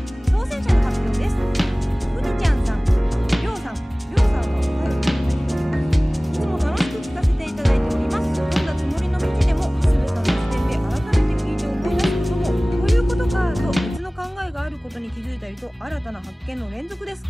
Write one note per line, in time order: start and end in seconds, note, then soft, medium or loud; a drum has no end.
0.00 0.68 F#3 medium
0.00 0.69 A#3 medium
0.00 0.54 C4 medium
0.00 0.71 C4 medium
0.00 0.71 F4 medium
0.00 0.71 G#4 medium
0.07 shaker medium
0.27 kick medium
0.27 shaker soft
0.51 0.71 G#3 medium
0.51 shaker soft
0.68 1.96 F#1 loud
0.68 1.24 F#3 loud
0.68 1.24 A#3 medium
0.68 2.40 A#3 medium
0.68 1.25 C#4 medium
0.68 1.25 F4 medium
0.68 kick loud
0.68 closed hi-hat medium
0.68 shaker medium
0.72 1.26 G#4 loud
0.94 shaker medium
1.14 shaker medium
1.37 2.07 F#3 medium
1.37 2.08 A#3 medium
1.37 2.08 C#4 medium
1.37 2.09 F4 medium
1.37 2.09 A#4 medium
1.55 closed hi-hat medium
1.55 shaker medium
1.59 snare loud
1.81 shaker soft
2.00 3.08 F1 medium
2.00 shaker soft
2.22 2.76 F#3 medium
2.22 2.76 A#3 medium
2.22 2.77 C#4 medium
2.22 2.77 F4 medium
2.26 2.78 G#4 medium
2.45 kick medium
2.45 closed hi-hat medium
2.45 shaker medium
2.65 shaker medium
2.86 3.97 F#3 medium
2.86 3.97 A#3 medium
2.86 3.98 C#4 medium
2.86 3.98 F4 medium
2.86 kick loud
2.86 shaker soft
2.90 2.96 G#4 medium
2.97 4.02 A#4 medium
3.11 3.49 A#1 medium
3.11 shaker soft
3.29 snare loud
3.29 closed hi-hat medium
3.29 shaker medium
3.55 shaker medium
3.75 shaker soft
4.00 shaker soft
4.16 5.50 C#2 loud
4.16 4.72 F3 loud
4.16 4.87 G#3 loud
4.16 4.72 A#3 medium
4.16 4.73 C#4 medium
4.16 4.73 D#4 medium
4.16 4.74 G#4 loud
4.16 kick loud
4.16 closed hi-hat medium
4.16 shaker medium
4.42 shaker soft
4.62 shaker medium
4.82 5.37 C#3 medium
4.82 5.36 F3 medium
4.82 5.37 A#3 medium
4.82 5.05 A#3 medium
4.82 5.38 D#4 medium
4.82 5.38 G#4 medium
5.03 5.74 C4 medium
5.03 closed hi-hat medium
5.03 shaker medium
5.07 snare loud
5.30 shaker soft
5.47 6.55 D#2 medium
5.47 6.21 F3 medium
5.47 6.21 A#3 medium
5.47 6.22 C#4 medium
5.47 6.23 D#4 medium
5.47 6.23 F4 medium
5.47 shaker soft
5.73 5.92 C#4 loud
5.93 6.82 D#4 loud
5.93 kick medium
5.93 closed hi-hat medium
5.93 shaker medium
6.14 shaker medium
6.34 7.46 C#3 medium
6.34 7.45 F3 medium
6.34 7.46 A#3 medium
6.34 shaker soft
6.39 7.47 D#4 medium
6.39 7.47 G#4 medium
6.60 6.76 C#2 medium
6.60 shaker soft
6.77 7.48 C4 medium
6.77 snare loud
6.77 closed hi-hat medium
6.77 shaker medium
7.03 shaker medium
7.23 kick medium
7.23 shaker soft
7.46 7.66 G#3 medium
7.46 shaker soft
7.65 8.92 D#2 loud
7.65 8.21 F#3 medium
7.65 9.35 A#3 medium
7.65 8.21 A#3 medium
7.65 8.22 C#4 medium
7.65 8.22 D#4 medium
7.65 kick loud
7.65 closed hi-hat medium
7.65 shaker medium
7.70 8.22 A#4 loud
7.90 shaker soft
8.10 shaker medium
8.34 9.04 F#3 medium
8.34 9.04 A#3 medium
8.34 9.05 C#4 medium
8.34 9.05 D#4 medium
8.34 9.06 C#5 medium
8.34 shaker soft
8.52 closed hi-hat medium
8.52 shaker medium
8.56 snare loud
8.78 shaker soft
8.97 10.03 C#2 medium
8.97 shaker medium
9.19 9.72 F#3 medium
9.19 9.73 A#3 medium
9.19 9.73 C#4 medium
9.19 9.74 D#4 medium
9.19 shaker soft
9.23 9.74 A#4 loud
9.41 kick medium
9.41 closed hi-hat medium
9.41 shaker medium
9.61 shaker medium
9.82 10.26 F#3 medium
9.82 10.27 A#3 medium
9.82 10.27 C#4 medium
9.82 10.24 D#5 medium
9.82 kick loud
9.82 shaker soft
9.86 10.28 D#4 medium
9.86 10.28 A#4 medium
10.07 10.29 F#2 medium
10.07 shaker soft
10.25 11.02 A1 loud
10.25 11.00 G3 medium
10.25 11.00 B3 medium
10.25 11.01 C#4 medium
10.25 11.01 E4 medium
10.25 10.50 G5 medium
10.25 snare loud
10.25 closed hi-hat medium
10.25 shaker medium
10.30 11.02 A4 medium
10.51 11.09 B5 medium
10.51 shaker medium
10.71 shaker soft
10.95 shaker soft
11.11 12.46 G#1 loud
11.11 11.67 F#3 loud
11.11 13.97 F#3 medium
11.11 11.68 A#3 medium
11.11 11.68 C4 medium
11.11 11.69 F4 medium
11.11 13.97 C5 medium
11.11 13.97 F5 medium
11.11 13.97 A#5 medium
11.11 kick loud
11.11 closed hi-hat medium
11.11 shaker medium
11.15 11.84 D#4 loud
11.15 11.69 G#4 loud
11.38 shaker soft
11.58 shaker medium
11.82 12.34 F#3 medium
11.82 12.34 A#3 medium
11.82 12.35 C4 medium
11.82 12.03 F4 medium
11.82 12.36 G#4 medium
11.82 12.35 F5 medium
11.99 closed hi-hat medium
11.99 shaker medium
12.04 12.71 F#4 loud
12.04 snare loud
12.25 shaker soft
12.44 13.51 A#1 loud
12.44 13.17 F#3 medium
12.44 13.18 A#3 medium
12.44 13.18 C4 medium
12.44 13.19 F4 medium
12.44 13.19 A#4 medium
12.44 shaker medium
12.72 12.90 F4 medium
12.89 13.59 F4 loud
12.89 kick loud
12.89 closed hi-hat medium
12.89 shaker medium
13.09 shaker medium
13.30 13.97 F#3 medium
13.30 13.97 A#3 medium
13.30 13.97 F4 medium
13.30 13.97 C5 medium
13.30 shaker soft
13.34 13.40 G#4 medium
13.41 13.97 A#4 medium
13.55 13.72 G#1 medium
13.55 shaker soft
13.59 13.97 C#4 medium
13.73 snare loud
13.73 closed hi-hat medium
13.73 shaker medium